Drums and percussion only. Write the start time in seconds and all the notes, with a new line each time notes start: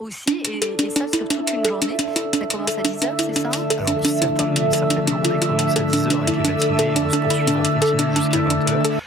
0.27 closed hi-hat
0.45 closed hi-hat
0.62 closed hi-hat
0.79 closed hi-hat
0.96 closed hi-hat
1.13 closed hi-hat
1.30 closed hi-hat
1.47 closed hi-hat
1.65 closed hi-hat
1.82 closed hi-hat
1.99 closed hi-hat
2.16 closed hi-hat
2.33 closed hi-hat
2.50 closed hi-hat
2.67 closed hi-hat
2.85 closed hi-hat
3.02 closed hi-hat
3.19 closed hi-hat
3.36 closed hi-hat
3.53 closed hi-hat
3.70 closed hi-hat
3.87 closed hi-hat
4.05 closed hi-hat
4.22 closed hi-hat
4.39 closed hi-hat
4.56 closed hi-hat
4.73 closed hi-hat
4.90 closed hi-hat
5.07 closed hi-hat
5.25 closed hi-hat
5.42 closed hi-hat
5.59 closed hi-hat
5.76 closed hi-hat
5.93 closed hi-hat
6.10 closed hi-hat
6.27 closed hi-hat
6.45 closed hi-hat
6.62 closed hi-hat
6.79 closed hi-hat
6.96 closed hi-hat
7.13 closed hi-hat
7.30 closed hi-hat
7.47 closed hi-hat
7.65 closed hi-hat
7.82 closed hi-hat
7.99 closed hi-hat
8.16 closed hi-hat
8.33 closed hi-hat
8.50 closed hi-hat
8.67 closed hi-hat
8.85 closed hi-hat